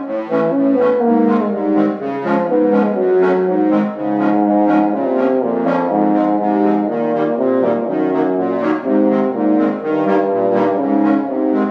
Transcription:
0.05 0.41 A2 medium
0.29 0.53 E3 medium
0.29 0.41 E3 medium
0.29 0.41 A3 medium
0.29 0.41 C#4 medium
0.52 0.90 A2 medium
0.52 0.77 C#4 medium
0.75 1.02 B3 loud
0.80 0.90 E3 medium
0.80 0.90 A3 medium
0.80 0.90 C#4 medium
1.00 1.39 G#2 medium
1.00 1.42 A#3 loud
1.26 1.37 D#3 medium
1.26 1.37 G#3 medium
1.26 1.38 C4 medium
1.41 1.53 G#3 medium
1.51 1.87 G#2 medium
1.51 1.87 G3 medium
1.75 1.86 D#3 medium
1.75 1.86 G#3 medium
1.75 1.86 C4 medium
1.99 2.35 C#3 medium
2.24 2.35 F3 medium
2.24 2.47 F3 medium
2.24 2.35 G#3 medium
2.24 2.35 C#4 medium
2.48 2.84 G#2 medium
2.48 2.84 B3 medium
2.72 2.83 F3 medium
2.72 2.83 G#3 medium
2.72 2.83 C#4 medium
2.83 2.95 G#3 medium
2.95 3.33 F#2 medium
2.95 3.66 F#3 loud
3.20 3.32 F#3 medium
3.20 3.32 A3 medium
3.20 3.32 C#4 medium
3.45 3.82 G#2 medium
3.71 3.81 D#3 medium
3.71 3.82 G#3 medium
3.71 3.81 C4 medium
3.94 4.95 G#2 medium
3.94 4.31 C#3 medium
4.18 4.30 F3 medium
4.18 4.30 G#3 medium
4.18 4.30 C#4 medium
4.43 4.80 G#2 medium
4.67 4.79 F3 medium
4.67 4.79 G#3 medium
4.67 4.79 C#4 medium
4.91 5.28 A#2 medium
4.91 5.06 C#3 medium
5.05 5.44 C3 loud
5.15 5.27 F3 medium
5.15 5.27 A#3 medium
5.15 5.28 C#4 medium
5.41 5.77 F2 medium
5.41 5.68 A#2 medium
5.65 5.90 F2 medium
5.65 5.76 F3 medium
5.65 5.76 A#3 medium
5.65 5.77 C#4 medium
5.89 6.26 F2 medium
5.89 6.35 G#2 loud
6.13 6.25 F3 medium
6.13 6.25 G#3 medium
6.13 6.25 C4 medium
6.39 6.90 G#2 medium
6.39 6.76 C3 medium
6.64 6.74 F3 medium
6.64 6.75 G#3 medium
6.64 6.75 C4 medium
6.88 7.37 A#2 medium
6.88 7.12 D#3 medium
7.13 7.24 D#3 medium
7.13 7.24 G3 medium
7.13 7.24 A#3 medium
7.37 7.74 A#2 medium
7.37 7.66 C3 medium
7.62 7.88 A#2 medium
7.62 7.73 D#3 medium
7.62 7.73 G3 medium
7.62 7.73 A#3 medium
7.87 8.58 F#2 medium
7.87 8.11 D#3 medium
8.12 8.22 D#3 medium
8.12 8.23 F#3 medium
8.12 8.22 A#3 medium
8.36 8.72 A#2 medium
8.60 8.71 D#3 medium
8.60 8.71 F#3 medium
8.60 8.71 A#3 medium
8.85 9.21 G#2 medium
8.85 9.30 C3 medium
9.09 9.20 D#3 medium
9.09 9.20 G#3 medium
9.09 9.20 C4 medium
9.33 9.69 G#2 medium
9.33 9.67 A#2 medium
9.58 9.69 D#3 medium
9.58 9.69 G#3 medium
9.58 9.69 C4 medium
9.82 10.79 G2 medium
9.82 10.05 D#3 medium
10.06 10.17 D#3 medium
10.06 10.17 G3 medium
10.06 10.17 A#3 medium
10.30 10.67 A#2 medium
10.53 10.65 D#3 medium
10.53 10.65 G3 medium
10.53 10.65 A#3 medium
10.77 11.15 G#2 medium
10.77 11.27 C#3 loud
11.03 11.14 D#3 medium
11.03 11.14 G#3 medium
11.03 11.14 C#4 medium
11.26 11.64 G#2 medium
11.26 11.63 C3 medium
11.52 11.63 D#3 medium
11.52 11.63 G#3 soft
11.52 11.63 C4 medium

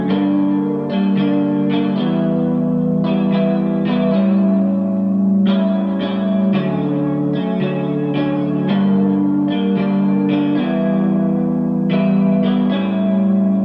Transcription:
0.00 0.11 C#4 medium
0.08 0.90 G2 medium
0.08 0.90 D3 medium
0.08 0.93 G3 medium
0.08 0.90 A#3 medium
0.08 0.88 D4 medium
0.90 1.16 G3 soft
0.90 1.17 A#3 medium
0.90 1.17 D4 medium
1.16 1.69 D3 medium
1.16 1.71 G3 medium
1.16 1.72 A#3 medium
1.16 1.72 D4 medium
1.70 1.97 D3 medium
1.70 1.98 G3 medium
1.70 1.97 A#3 medium
1.70 1.95 D4 medium
1.96 3.07 G3 medium
1.96 3.05 B3 medium
1.96 3.04 E4 medium
2.01 3.31 E3 medium
3.04 3.31 G3 soft
3.04 3.33 B3 medium
3.04 3.32 E4 medium
3.31 3.85 E3 medium
3.31 3.86 G3 medium
3.31 3.87 B3 medium
3.31 3.89 E4 medium
3.85 4.12 E3 medium
3.85 4.13 G3 medium
3.85 4.13 B3 medium
3.85 4.10 E4 medium
4.11 5.46 G3 medium
4.11 5.48 C#4 medium
4.11 5.46 E4 medium
4.17 5.44 A2 medium
5.46 5.98 A2 medium
5.46 6.00 G3 medium
5.46 6.02 C#4 medium
5.46 6.02 E4 medium
5.99 6.54 A2 medium
5.99 6.54 G3 medium
5.99 6.55 C#4 medium
5.99 6.56 E4 medium
6.53 7.36 D3 loud
6.53 7.35 F#3 medium
6.53 7.35 A3 medium
6.53 7.32 C#4 medium
7.33 7.60 F#3 soft
7.33 7.61 A3 soft
7.33 7.61 C#4 medium
7.60 8.14 D3 medium
7.60 8.14 F#3 medium
7.60 8.16 A3 medium
7.60 8.16 C#4 medium
8.14 8.67 D3 medium
8.14 8.69 F#3 medium
8.14 8.69 A3 medium
8.14 8.70 C#4 medium
8.68 9.49 G2 medium
8.68 9.49 D3 medium
8.68 9.51 G3 medium
8.68 9.49 A#3 medium
8.68 9.47 D4 medium
9.48 9.76 G3 medium
9.48 9.77 A#3 medium
9.48 9.76 D4 medium
9.76 10.28 D3 medium
9.76 10.30 G3 medium
9.76 10.30 A#3 medium
9.76 10.31 D4 medium
10.29 10.56 D3 medium
10.29 10.57 G3 medium
10.29 10.57 A#3 medium
10.29 10.55 D4 medium
10.55 11.91 G3 medium
10.55 11.91 B3 medium
10.55 11.93 E4 medium
10.61 11.89 E3 medium
11.90 12.43 E3 medium
11.90 12.44 G3 medium
11.90 12.44 B3 medium
11.90 12.46 E4 medium
12.43 12.70 E3 medium
12.43 12.71 G3 medium
12.43 12.71 B3 medium
12.43 12.68 E4 medium
12.70 13.64 C#4 medium
12.70 13.64 E4 medium
12.74 13.64 A2 medium
12.74 13.64 G3 medium

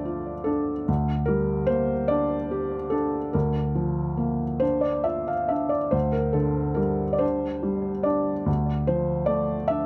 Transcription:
0.00 0.84 D2 soft
0.00 0.90 F3 soft
0.00 0.90 A3 soft
0.00 0.31 D4 soft
0.00 0.91 C5 medium
0.00 0.47 D5 medium
0.00 0.91 E5 medium
0.05 0.71 F4 soft
0.44 0.88 D4 soft
0.44 0.87 A4 medium
0.88 3.30 D2 soft
1.26 1.92 G3 soft
1.26 1.67 A#4 medium
1.67 2.34 A#3 soft
1.67 2.08 C5 medium
2.08 2.76 D4 soft
2.08 2.92 D5 medium
2.51 3.18 G4 soft
2.90 3.34 D4 soft
2.90 3.33 A4 medium
3.33 5.90 D2 soft
3.33 4.61 A#4 soft
3.75 4.44 F3 soft
4.17 4.87 A#3 soft
4.60 5.33 D4 soft
4.60 4.83 C5 medium
4.81 5.05 D5 soft
5.04 5.76 F4 soft
5.04 5.27 E5 medium
5.28 5.50 F5 medium
5.49 5.94 D4 soft
5.49 5.71 E5 soft
5.69 5.92 D5 soft
5.91 8.43 D2 soft
5.91 6.14 C5 medium
6.12 6.35 A#4 medium
6.33 7.04 D3 soft
6.33 6.77 A4 medium
6.74 7.46 G3 soft
6.74 7.13 A#4 medium
7.13 7.21 D5 soft
7.19 7.89 D4 soft
7.19 8.05 C5 medium
7.63 8.30 G3 soft
8.03 8.47 D4 soft
8.03 8.46 D5 medium
8.46 9.86 D2 soft
8.87 9.55 F3 soft
8.87 9.29 C5 medium
9.26 9.86 A3 soft
9.26 9.69 D5 medium
9.68 9.86 D4 soft
9.68 9.86 E5 medium

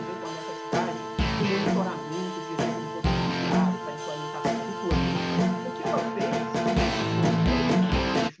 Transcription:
0.00 3.00 E4 medium
0.00 3.00 A4 medium
0.00 3.01 C5 medium
0.25 open hi-hat medium
0.72 snare loud
0.72 open hi-hat medium
1.19 1.38 A2 medium
1.19 1.38 E3 loud
1.19 1.39 A3 loud
1.19 kick loud
1.19 open hi-hat medium
1.43 1.61 A2 medium
1.43 1.61 E3 loud
1.43 1.62 A3 loud
1.65 snare loud
1.65 open hi-hat medium
2.12 open hi-hat medium
2.58 snare loud
2.58 open hi-hat medium
3.03 3.24 F2 medium
3.03 3.24 C3 medium
3.03 3.24 F3 medium
3.03 6.71 F4 medium
3.03 6.72 A4 medium
3.03 6.73 C5 medium
3.03 kick loud
3.03 open hi-hat medium
3.28 3.47 F2 medium
3.28 3.47 C3 loud
3.28 3.48 F3 loud
3.51 snare loud
3.51 open hi-hat medium
3.98 open hi-hat medium
4.44 snare loud
4.44 open hi-hat medium
4.91 5.10 F2 medium
4.91 5.10 C3 loud
4.91 5.10 F3 loud
4.91 kick loud
4.91 open hi-hat medium
5.14 5.33 F2 medium
5.14 5.33 C3 loud
5.14 5.33 F3 loud
5.38 snare loud
5.38 open hi-hat medium
5.85 snare medium
5.96 snare medium
6.20 snare medium
6.32 snare medium
6.54 snare medium
6.66 snare loud
6.75 6.99 A2 medium
6.75 7.00 E3 medium
6.75 7.00 A3 loud
6.75 8.30 E4 medium
6.75 8.30 A4 medium
6.75 8.30 C5 medium
6.75 kick loud
6.75 snare loud
6.75 crash loud
6.75 crash medium
7.01 7.19 A2 medium
7.01 7.19 E3 medium
7.22 7.42 A2 medium
7.22 7.42 E3 medium
7.22 snare loud
7.22 crash medium
7.46 7.69 E3 medium
7.46 7.69 B3 loud
7.46 7.69 E4 loud
7.46 kick loud
7.68 muted distorted electric guitar stroke medium
7.68 snare loud
7.68 crash medium
7.92 8.14 C3 medium
7.92 8.15 G3 loud
7.92 8.14 C4 loud
7.92 kick loud
8.15 8.30 F3 medium
8.15 8.30 C4 loud
8.15 8.30 F4 loud
8.15 snare loud
8.15 crash medium

